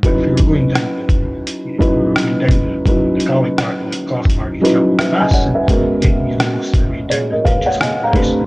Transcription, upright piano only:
0, 0, Header, 1, 2, 480
1, 0, Start_track
1, 0, Tempo, 705882
1, 24, Time_signature, 4, 2, 24, 8
1, 5743, End_track
2, 0, Start_track
2, 0, Title_t, "Upright piano"
2, 0, Program_c, 0, 0
2, 22, Note_on_c, 0, 54, 66
2, 25, Note_on_c, 0, 61, 60
2, 30, Note_on_c, 0, 63, 59
2, 34, Note_on_c, 0, 64, 64
2, 39, Note_on_c, 0, 71, 82
2, 166, Control_c, 0, 64, 127
2, 825, Note_off_c, 0, 54, 0
2, 827, Note_off_c, 0, 61, 0
2, 829, Note_off_c, 0, 63, 0
2, 831, Note_off_c, 0, 64, 0
2, 833, Note_off_c, 0, 71, 0
2, 1213, Note_on_c, 0, 54, 75
2, 1217, Note_on_c, 0, 61, 70
2, 1222, Note_on_c, 0, 63, 71
2, 1227, Note_on_c, 0, 64, 76
2, 1230, Note_on_c, 0, 71, 88
2, 1833, Note_off_c, 0, 54, 0
2, 1835, Note_off_c, 0, 61, 0
2, 1838, Note_off_c, 0, 63, 0
2, 1840, Note_off_c, 0, 64, 0
2, 1842, Note_off_c, 0, 71, 0
2, 1944, Note_on_c, 0, 54, 75
2, 1948, Note_on_c, 0, 61, 59
2, 1952, Note_on_c, 0, 63, 65
2, 1956, Note_on_c, 0, 64, 60
2, 1961, Note_on_c, 0, 71, 81
2, 2746, Note_off_c, 0, 54, 0
2, 2748, Note_off_c, 0, 61, 0
2, 2750, Note_off_c, 0, 63, 0
2, 2752, Note_off_c, 0, 64, 0
2, 2754, Note_off_c, 0, 71, 0
2, 3137, Note_on_c, 0, 54, 83
2, 3140, Note_on_c, 0, 61, 73
2, 3144, Note_on_c, 0, 63, 70
2, 3148, Note_on_c, 0, 64, 75
2, 3153, Note_on_c, 0, 71, 75
2, 3387, Note_off_c, 0, 71, 0
2, 3393, Note_on_c, 0, 76, 52
2, 3397, Note_on_c, 0, 71, 42
2, 3529, Note_off_c, 0, 76, 0
2, 3531, Note_off_c, 0, 71, 0
2, 3536, Note_on_c, 0, 80, 68
2, 3540, Note_on_c, 0, 75, 54
2, 3622, Note_off_c, 0, 80, 0
2, 3624, Note_off_c, 0, 75, 0
2, 3628, Note_on_c, 0, 78, 65
2, 3631, Note_on_c, 0, 73, 55
2, 3755, Note_off_c, 0, 54, 0
2, 3757, Note_off_c, 0, 61, 0
2, 3759, Note_off_c, 0, 63, 0
2, 3761, Note_off_c, 0, 64, 0
2, 3766, Note_off_c, 0, 78, 0
2, 3768, Note_off_c, 0, 73, 0
2, 3772, Note_on_c, 0, 76, 62
2, 3777, Note_on_c, 0, 71, 54
2, 3863, Note_on_c, 0, 56, 73
2, 3868, Note_on_c, 0, 59, 66
2, 3873, Control_c, 0, 64, 0
2, 3873, Note_on_c, 0, 61, 68
2, 3877, Note_on_c, 0, 66, 70
2, 3881, Note_on_c, 0, 70, 78
2, 4000, Note_off_c, 0, 76, 0
2, 4002, Note_off_c, 0, 71, 0
2, 4003, Control_c, 0, 64, 127
2, 4665, Note_off_c, 0, 56, 0
2, 4668, Note_off_c, 0, 59, 0
2, 4670, Note_off_c, 0, 61, 0
2, 4672, Note_off_c, 0, 66, 0
2, 4674, Note_off_c, 0, 70, 0
2, 4828, Note_on_c, 0, 73, 57
2, 4831, Note_on_c, 0, 68, 47
2, 4966, Note_off_c, 0, 73, 0
2, 4968, Note_off_c, 0, 68, 0
2, 4976, Note_on_c, 0, 75, 61
2, 4981, Note_on_c, 0, 70, 48
2, 5063, Note_off_c, 0, 75, 0
2, 5065, Note_off_c, 0, 70, 0
2, 5065, Note_on_c, 0, 77, 61
2, 5068, Note_on_c, 0, 71, 57
2, 5204, Note_off_c, 0, 77, 0
2, 5206, Note_off_c, 0, 71, 0
2, 5211, Note_on_c, 0, 78, 69
2, 5215, Note_on_c, 0, 73, 57
2, 5300, Note_off_c, 0, 78, 0
2, 5302, Note_off_c, 0, 73, 0
2, 5312, Note_on_c, 0, 80, 58
2, 5316, Note_on_c, 0, 75, 51
2, 5448, Note_off_c, 0, 80, 0
2, 5450, Note_off_c, 0, 75, 0
2, 5464, Note_on_c, 0, 82, 64
2, 5468, Note_on_c, 0, 77, 54
2, 5533, Note_on_c, 0, 57, 88
2, 5536, Note_on_c, 0, 60, 74
2, 5540, Note_on_c, 0, 62, 70
2, 5545, Note_on_c, 0, 67, 71
2, 5550, Note_on_c, 0, 71, 98
2, 5554, Control_c, 0, 64, 0
2, 5677, Control_c, 0, 64, 127
2, 5686, Note_off_c, 0, 82, 0
2, 5688, Note_off_c, 0, 77, 0
2, 5743, Note_off_c, 0, 57, 0
2, 5743, Note_off_c, 0, 60, 0
2, 5743, Note_off_c, 0, 62, 0
2, 5743, Note_off_c, 0, 67, 0
2, 5743, Note_off_c, 0, 71, 0
2, 5743, End_track
0, 0, End_of_file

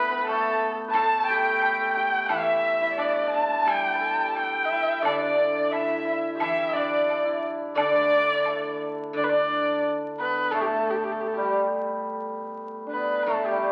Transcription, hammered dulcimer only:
0, 0, Header, 1, 2, 480
1, 0, Start_track
1, 0, Tempo, 679502
1, 677, Time_signature, 2, 2, 24, 8
1, 5483, Tempo, 688863
1, 9633, End_track
2, 0, Start_track
2, 0, Title_t, "Hammered dulcimer"
2, 0, Program_c, 0, 15
2, 0, Note_on_c, 0, 57, 46
2, 0, Note_on_c, 0, 59, 83
2, 0, Note_on_c, 0, 62, 72
2, 0, Note_on_c, 0, 64, 78
2, 0, Note_on_c, 0, 67, 50
2, 72, Note_off_c, 0, 59, 0
2, 75, Note_on_c, 0, 59, 80
2, 198, Note_off_c, 0, 57, 0
2, 201, Note_on_c, 0, 57, 82
2, 621, Note_on_c, 0, 71, 70
2, 675, Note_on_c, 0, 69, 88
2, 911, Note_off_c, 0, 67, 0
2, 918, Note_on_c, 0, 67, 97
2, 1274, Note_off_c, 0, 69, 0
2, 1277, Note_on_c, 0, 69, 72
2, 1386, Note_off_c, 0, 67, 0
2, 1389, Note_on_c, 0, 67, 71
2, 1616, Note_off_c, 0, 64, 0
2, 1619, Note_on_c, 0, 64, 82
2, 1640, Note_off_c, 0, 62, 0
2, 1982, Note_off_c, 0, 64, 0
2, 1985, Note_on_c, 0, 64, 68
2, 2104, Note_on_c, 0, 62, 71
2, 2547, Note_off_c, 0, 71, 0
2, 2584, Note_off_c, 0, 67, 0
2, 2587, Note_on_c, 0, 67, 72
2, 2790, Note_on_c, 0, 71, 62
2, 2823, Note_off_c, 0, 69, 0
2, 2826, Note_on_c, 0, 69, 82
2, 2994, Note_off_c, 0, 59, 0
2, 3086, Note_off_c, 0, 67, 0
2, 3088, Note_on_c, 0, 67, 71
2, 3330, Note_off_c, 0, 64, 0
2, 3332, Note_on_c, 0, 64, 66
2, 3334, Note_off_c, 0, 57, 0
2, 3571, Note_off_c, 0, 62, 0
2, 3573, Note_on_c, 0, 62, 74
2, 3677, Note_off_c, 0, 62, 0
2, 3680, Note_on_c, 0, 62, 73
2, 4042, Note_off_c, 0, 64, 0
2, 4045, Note_on_c, 0, 64, 69
2, 4100, Note_off_c, 0, 64, 0
2, 4103, Note_on_c, 0, 64, 52
2, 4150, Note_off_c, 0, 64, 0
2, 4153, Note_on_c, 0, 64, 57
2, 4195, Note_off_c, 0, 64, 0
2, 4198, Note_on_c, 0, 64, 47
2, 4270, Note_off_c, 0, 64, 0
2, 4272, Note_on_c, 0, 64, 59
2, 4323, Note_off_c, 0, 64, 0
2, 4326, Note_on_c, 0, 64, 50
2, 4484, Note_off_c, 0, 67, 0
2, 4487, Note_on_c, 0, 67, 59
2, 4531, Note_off_c, 0, 64, 0
2, 4534, Note_on_c, 0, 64, 73
2, 4716, Note_off_c, 0, 71, 0
2, 4766, Note_off_c, 0, 62, 0
2, 4769, Note_on_c, 0, 62, 73
2, 4893, Note_off_c, 0, 69, 0
2, 5116, Note_off_c, 0, 64, 0
2, 5119, Note_on_c, 0, 64, 63
2, 5476, Note_off_c, 0, 62, 0
2, 5478, Note_on_c, 0, 62, 89
2, 6464, Note_off_c, 0, 62, 0
2, 6467, Note_on_c, 0, 62, 81
2, 6564, Note_off_c, 0, 62, 0
2, 6566, Note_on_c, 0, 62, 74
2, 6688, Note_off_c, 0, 67, 0
2, 7178, Note_on_c, 0, 59, 74
2, 7416, Note_on_c, 0, 57, 74
2, 7517, Note_off_c, 0, 57, 0
2, 7520, Note_on_c, 0, 57, 57
2, 7547, Note_off_c, 0, 64, 0
2, 7999, Note_on_c, 0, 55, 76
2, 9036, Note_off_c, 0, 62, 0
2, 9039, Note_on_c, 0, 62, 52
2, 9089, Note_off_c, 0, 59, 0
2, 9091, Note_on_c, 0, 59, 63
2, 9322, Note_off_c, 0, 57, 0
2, 9325, Note_on_c, 0, 57, 69
2, 9367, Note_off_c, 0, 55, 0
2, 9490, Note_on_c, 0, 55, 66
2, 9633, Note_off_c, 0, 55, 0
2, 9633, Note_off_c, 0, 57, 0
2, 9633, Note_off_c, 0, 59, 0
2, 9633, Note_off_c, 0, 62, 0
2, 9633, End_track
0, 0, End_of_file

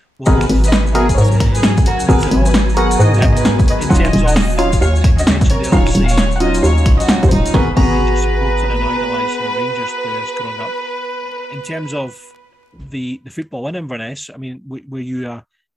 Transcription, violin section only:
0, 0, Header, 1, 2, 480
1, 0, Start_track
1, 0, Key_signature, 5, "minor"
1, 0, Tempo, 454545
1, 283, Time_signature, 4, 2, 24, 8
1, 14910, End_track
2, 0, Start_track
2, 0, Title_t, "Violin section"
2, 0, Program_c, 0, 48
2, 282, Note_on_c, 0, 71, 79
2, 282, Note_on_c, 0, 75, 97
2, 512, Note_off_c, 0, 71, 0
2, 512, Note_off_c, 0, 75, 0
2, 673, Note_on_c, 0, 71, 79
2, 673, Note_on_c, 0, 75, 93
2, 897, Note_off_c, 0, 71, 0
2, 897, Note_off_c, 0, 75, 0
2, 1002, Note_on_c, 0, 68, 77
2, 1002, Note_on_c, 0, 76, 89
2, 1176, Note_off_c, 0, 76, 0
2, 1177, Note_off_c, 0, 68, 0
2, 1242, Note_on_c, 0, 70, 76
2, 1242, Note_on_c, 0, 73, 93
2, 1472, Note_off_c, 0, 70, 0
2, 1472, Note_off_c, 0, 73, 0
2, 1634, Note_on_c, 0, 68, 81
2, 1635, Note_on_c, 0, 71, 94
2, 1857, Note_off_c, 0, 68, 0
2, 1858, Note_off_c, 0, 71, 0
2, 1962, Note_on_c, 0, 66, 77
2, 1962, Note_on_c, 0, 70, 88
2, 2137, Note_off_c, 0, 66, 0
2, 2137, Note_off_c, 0, 70, 0
2, 2202, Note_on_c, 0, 80, 100
2, 2203, Note_on_c, 0, 71, 78
2, 2433, Note_off_c, 0, 71, 0
2, 2433, Note_off_c, 0, 80, 0
2, 2594, Note_on_c, 0, 71, 78
2, 2594, Note_on_c, 0, 80, 94
2, 2817, Note_off_c, 0, 71, 0
2, 2817, Note_off_c, 0, 80, 0
2, 2922, Note_on_c, 0, 78, 80
2, 2923, Note_on_c, 0, 82, 93
2, 3097, Note_off_c, 0, 78, 0
2, 3097, Note_off_c, 0, 82, 0
2, 3162, Note_on_c, 0, 75, 79
2, 3163, Note_on_c, 0, 78, 92
2, 3393, Note_off_c, 0, 75, 0
2, 3393, Note_off_c, 0, 78, 0
2, 3553, Note_on_c, 0, 71, 80
2, 3553, Note_on_c, 0, 75, 95
2, 3777, Note_off_c, 0, 71, 0
2, 3777, Note_off_c, 0, 75, 0
2, 3882, Note_on_c, 0, 71, 79
2, 3882, Note_on_c, 0, 75, 92
2, 4056, Note_off_c, 0, 71, 0
2, 4057, Note_off_c, 0, 75, 0
2, 4122, Note_on_c, 0, 75, 80
2, 4122, Note_on_c, 0, 78, 102
2, 4352, Note_off_c, 0, 75, 0
2, 4352, Note_off_c, 0, 78, 0
2, 4513, Note_on_c, 0, 78, 99
2, 4514, Note_on_c, 0, 75, 79
2, 4737, Note_off_c, 0, 75, 0
2, 4737, Note_off_c, 0, 78, 0
2, 4843, Note_on_c, 0, 77, 79
2, 4843, Note_on_c, 0, 80, 96
2, 5017, Note_off_c, 0, 77, 0
2, 5017, Note_off_c, 0, 80, 0
2, 5083, Note_on_c, 0, 73, 79
2, 5083, Note_on_c, 0, 77, 98
2, 5313, Note_off_c, 0, 73, 0
2, 5313, Note_off_c, 0, 77, 0
2, 5474, Note_on_c, 0, 66, 80
2, 5474, Note_on_c, 0, 75, 96
2, 5697, Note_off_c, 0, 66, 0
2, 5697, Note_off_c, 0, 75, 0
2, 5803, Note_on_c, 0, 70, 79
2, 5803, Note_on_c, 0, 73, 91
2, 5977, Note_off_c, 0, 70, 0
2, 5977, Note_off_c, 0, 73, 0
2, 6043, Note_on_c, 0, 73, 77
2, 6044, Note_on_c, 0, 77, 105
2, 6273, Note_off_c, 0, 73, 0
2, 6273, Note_off_c, 0, 77, 0
2, 6435, Note_on_c, 0, 73, 83
2, 6435, Note_on_c, 0, 77, 100
2, 6657, Note_off_c, 0, 73, 0
2, 6658, Note_off_c, 0, 77, 0
2, 6763, Note_on_c, 0, 75, 79
2, 6763, Note_on_c, 0, 78, 91
2, 6937, Note_off_c, 0, 75, 0
2, 6937, Note_off_c, 0, 78, 0
2, 7002, Note_on_c, 0, 73, 79
2, 7003, Note_on_c, 0, 77, 93
2, 7233, Note_off_c, 0, 73, 0
2, 7233, Note_off_c, 0, 77, 0
2, 7395, Note_on_c, 0, 66, 84
2, 7395, Note_on_c, 0, 75, 95
2, 7618, Note_off_c, 0, 66, 0
2, 7618, Note_off_c, 0, 75, 0
2, 7723, Note_on_c, 0, 63, 78
2, 7723, Note_on_c, 0, 72, 96
2, 7897, Note_off_c, 0, 63, 0
2, 7897, Note_off_c, 0, 72, 0
2, 7963, Note_on_c, 0, 71, 95
2, 8120, Note_off_c, 0, 71, 0
2, 8202, Note_on_c, 0, 71, 99
2, 12605, Note_off_c, 0, 71, 0
2, 14910, End_track
0, 0, End_of_file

